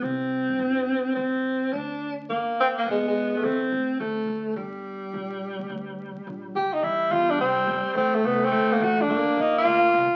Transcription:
X:1
M:4/4
L:1/8
Q:"Swing" 1/4=212
K:Gm
V:1 name="Tenor saxophone"
z8 | z8 | z2 C B, ^G, G,2 A,- | A, z6 z |
z8 | z6 G E | =E2 F D C4 | C A, =B, C2 _B, ^F D- |
D2 E F4- F |]
V:2 name="Alto saxophone"
C8 | C4 D3 z | B,4 =B,4 | C4 A,4 |
G,8- | G,6- G, z | G,8 | A,4 A,4 |
B,8 |]
V:3 name="Upright bass" clef=bass
C,,3 G,, G,,,4 | A,,,4 D,,4 | G,,,4 =E,,,4 | A,,,2 A,,2 D,,2 D,,2 |
G,,,4 B,,,3 D,, | D,,3 z B,,,2 ^F,,,2 | A,,,2 =E,,2 C,,2 F,,, z | A,,,2 C,,2 D,,2 A,,,2 |
G,,, z B,,,2 D,,2 C,, z |]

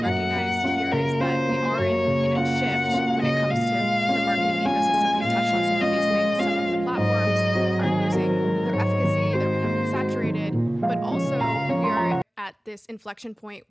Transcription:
X:1
M:3/4
L:1/16
Q:1/4=104
K:Bbm
V:1 name="Violin"
g6 B2 c4 | d4 g6 e2 | f8 a4 | f4 e4 f2 z2 |
e6 A2 B4 | d4 c6 z2 | z4 d2 f2 d4 |]
V:2 name="Upright piano"
z12 | z12 | z12 | z12 |
z12 | z12 | z2 f4 b3 c' b g |]
V:3 name="Upright piano"
G,,2 B,2 [DF]2 D,2 [DF]2 B,2 | G,,2 D,2 [DF]2 B,2 [DF]2 D,2 | B,,2 A,2 [DF]2 F,2 [DF]2 A,2 | B,,2 F,2 [DF]2 A,2 [DF]2 F,2 |
A,,2 A,2 [CG]2 E,2 [CG]2 A,2 | A,,2 E,2 [CG]2 A,2 [CG]2 E,2 | B,,2 A,2 D2 F2 D2 F,2 |]
V:4 name="Cello" clef=bass
B,12- | B,12 | A,12- | A,12 |
G,12- | G,4 A,2 B,2 A,2 G,2 | B,, D, F, A, F, D, B,, D, F, A, F, D, |]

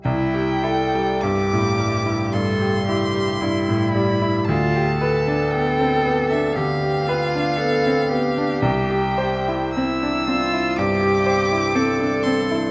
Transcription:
X:1
M:4/4
L:1/16
Q:1/4=57
K:C
V:1 name="Violin"
g4 d'4 c'6 b2 | a4 g3 e f8 | g4 e'4 d'6 c'2 |]
V:2 name="Cello"
E2 A2 G4 A2 G2 E4 | F2 A6 G2 F2 A2 G2- | G4 E2 F2 G4 A4 |]
V:3 name="Grand piano"
C,, G E G, G,, A,, G, E G,, G E G, G,, A,, G, E | D,, G B D B, C B, D D, G B D B, C B, D | C,, G c E C D C E G,, G c E C D C E |]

